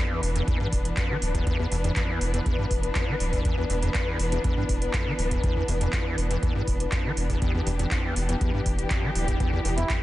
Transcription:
Already playing: E3 B3 D4 E4 B4 E5
0.00 F2
0.11 E2
0.23 E1, open hi-hat
0.29 A5
0.35 E2, closed hi-hat
0.48 E2, kick, closed hi-hat
0.60 G2
0.72 E1, kick, open hi-hat
0.85 closed hi-hat
0.97 F2, kick, clap, closed hi-hat
1.10 E3
1.22 D1, open hi-hat
1.35 E2, kick, closed hi-hat
1.47 E2, kick, closed hi-hat
1.59 E2
1.72 E1 E2, open hi-hat
1.84 E2, closed hi-hat
1.96 F2, kick, clap, closed hi-hat
2.09 E2
2.21 E1, open hi-hat
2.34 E2, closed hi-hat
2.46 E2, kick, closed hi-hat
2.59 G2
2.71 E1, kick, open hi-hat
2.83 closed hi-hat
2.95 F2, kick, clap, closed hi-hat
3.08 E3
3.20 D1, open hi-hat
3.33 E2, kick, open hi-hat
3.45 E2, kick, closed hi-hat
3.58 E2
3.70 E1 E2, open hi-hat
3.83 E2, closed hi-hat
3.94 F2, kick, clap, closed hi-hat
4.07 E2
4.19 E1, open hi-hat
4.32 E2, closed hi-hat
4.44 E2, kick, closed hi-hat
4.57 G2
4.69 E1, kick, open hi-hat
4.82 closed hi-hat
4.94 F2, kick, clap, closed hi-hat
5.07 E3
5.19 D1, open hi-hat
5.31 E2, kick, closed hi-hat
5.43 E2, kick, closed hi-hat
5.56 E2
5.68 E1 E2, open hi-hat
5.81 E2, closed hi-hat
5.93 F2, kick, clap, closed hi-hat
6.06 E2
6.18 E1, open hi-hat
6.30 E2, closed hi-hat
6.43 E2, kick, closed hi-hat
6.55 G2
6.67 E1, kick, open hi-hat
6.80 closed hi-hat
6.92 F2, kick, clap, closed hi-hat
7.05 E3
7.17 E1, open hi-hat
7.30 E2, kick, open hi-hat
7.42 E2 G4, kick, closed hi-hat
7.54 E2
7.67 E1 E2, open hi-hat
7.79 E2, closed hi-hat
7.91 F2, kick, clap, closed hi-hat
8.04 E2
8.16 E1, open hi-hat
8.22 E5
8.29 E2, closed hi-hat
8.41 E2, kick, closed hi-hat
8.54 G2
8.66 E1, kick, open hi-hat
8.79 closed hi-hat
8.90 F2, kick, clap, closed hi-hat
9.03 E3
9.15 D1, open hi-hat
9.28 E2, kick, closed hi-hat
9.40 E2, kick, closed hi-hat
9.53 E2
9.65 E1 E2, open hi-hat
9.78 E2 E4, closed hi-hat
9.90 F2, kick, clap, closed hi-hat

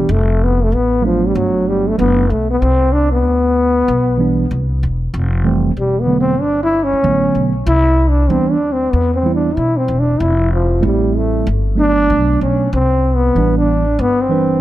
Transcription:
Already playing: G3
0.09 F1 A3
0.44 B3
0.63 A3
0.72 A1 B3
1.02 F3 F#3 A3 B3 D4
1.27 G3
1.35 G1 F#3
1.68 G3
1.89 A3
1.98 F#1 F#3 A3 B3 D4
2.30 B1 A3
2.51 B3
2.62 C2 C4
2.93 D4
3.13 B3
3.25 D2
3.88 B1
4.17 E3 G3 B3 D4
4.51 C2
4.83 E1
5.14 F1
5.44 E3 G3 A3 C4
5.77 E1 G3
6.00 B3
6.07 D3 F#3 A3 B3
6.21 C4
6.41 G1 D4
6.63 E4
6.83 C#4
6.93 muted upright bass stroke
7.03 A1 D3 F#3 A3 B3
7.35 B1
7.67 C2 E4
8.10 D4
8.29 D2 E3 G3 B3 C4 D4
8.52 D4
8.72 C4
8.92 E2 B3
9.13 B3 C4
9.23 E3 G3 B3 E4
9.34 D4
9.56 B2 E4
9.77 C4
9.88 E1
9.99 D4
10.20 F1 E4
10.53 F3
10.81 A1 G3 A3 C4 E4
10.85 G3
11.17 A3
11.47 G1
11.75 F#3 A3 B3 D4
11.80 D4
12.10 B1
12.41 B1 C#4
12.73 C2 C4
13.15 B3
13.35 A1 E3 G3 B3 D4
13.58 D4
13.99 G1 B3
14.21 C4
14.29 E3 G3 D4 B4

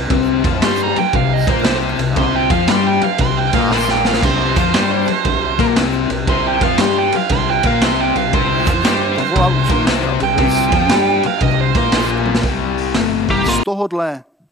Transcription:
0.10 C2 C3 C4, kick, ride
0.44 F2 F3 F4, kick, ride
0.60 G2 G3 G4 C6, snare, ride
0.83 A#5
0.95 G5, muted fingered electric bass stroke, muted distorted electric guitar stroke, ride
1.13 C2 C3 F5, kick, ride
1.34 D#5
1.47 A#2 A#3 A#4 C5, kick, ride
1.64 C2 C3 C4, snare, ride
1.98 C2 C3, ride
2.16 C2 C3 C4 C6, kick, ride
2.36 G5
2.50 F2 F3 F4 F5, kick, ride
2.67 G2 G3 G4 C6, snare, ride
2.87 G5
3.01 F5, muted fingered electric bass stroke, muted distorted electric guitar stroke, ride
3.18 C2 C3 C6, kick, ride
3.37 G5
3.53 A#2 A#3 A#4 F5, kick, ride
3.70 A#1 A#2 A#3 C6, snare
3.88 G5, snare
4.05 F5, snare
4.14 snare
4.22 C2 C3 C4 C5, kick, crash, ride
4.56 F2 F3 F4, kick, ride
4.73 G2 G3 G4, snare, ride
5.08 muted distorted electric guitar stroke, muted fingered electric bass stroke, ride
5.25 C2 C3, kick, ride
5.59 A#2 A#3 A#4, kick, ride
5.76 C2 C3 C4, snare, ride
6.10 C2 C3, ride
6.27 C2 C3 C4 C6, kick, ride
6.48 G5
6.61 F2 F3 F4 F5, kick, ride
6.78 G2 G3 G4 C6, snare, ride
6.98 G5
7.12 F5, muted fingered electric bass stroke, muted distorted electric guitar stroke, ride
7.29 C2 C3 C6, kick, ride
7.50 G5
7.63 A#2 A#3 A#4 F5, kick, ride
7.80 C2 C3 C4 C6, snare, ride
8.00 G5
8.15 C2 C3 F5, ride
8.33 C2 C3 C4 C5, kick, ride
8.67 F2 F3 F4, kick, ride
8.84 G2 G3 G4, snare, ride
9.18 muted distorted electric guitar stroke, muted fingered electric bass stroke, ride
9.35 C2 C3, kick, ride
9.69 A#2 A#3 A#4, kick, ride
9.87 C2 C3 C4, snare, ride
10.20 C2 C3 G5, ride
10.38 C2 C3 C4, kick, ride
10.71 F2 F3 F4, kick, ride
10.89 G2 G3 G4, snare, ride
11.23 F5, muted fingered electric bass stroke, muted distorted electric guitar stroke, ride
11.41 C2 C3 D#5, kick, ride
11.61 C5
11.75 A#2 A#3 A#4 C5, kick, ride
11.92 A#1 A#2 A#3, snare, ride
12.26 high tom
12.35 snare
12.43 C2 C3 G3, kick, open hi-hat
12.78 open hi-hat
12.94 G1 C3 A3, snare, open hi-hat
13.28 C3 G3 A#3 G4, kick, open hi-hat
13.46 G#1 C3 A#3 F4, kick, open hi-hat

